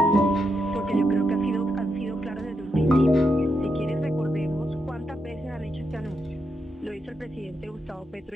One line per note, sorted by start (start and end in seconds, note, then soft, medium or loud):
0.00 0.14 E2 soft
0.00 0.14 G#3 soft
0.00 0.14 B3 soft
0.00 0.14 E4 soft
0.00 0.14 G#4 soft
0.00 0.14 E5 medium
0.00 0.14 F#5 medium
0.00 0.14 G#5 medium
0.00 0.14 A#5 medium
0.00 0.14 B5 medium
0.13 2.86 G2 soft
0.13 2.34 B5 medium
0.17 2.35 D5 soft
0.92 2.86 G3 soft
0.92 2.86 B3 soft
0.92 2.87 D4 soft
2.74 5.86 D#2 soft
2.81 5.93 A#2 soft
2.87 5.99 C4 soft
2.91 6.06 G4 soft
2.91 6.03 D#6 soft
3.00 6.12 A#4 soft
3.07 6.19 D#5 soft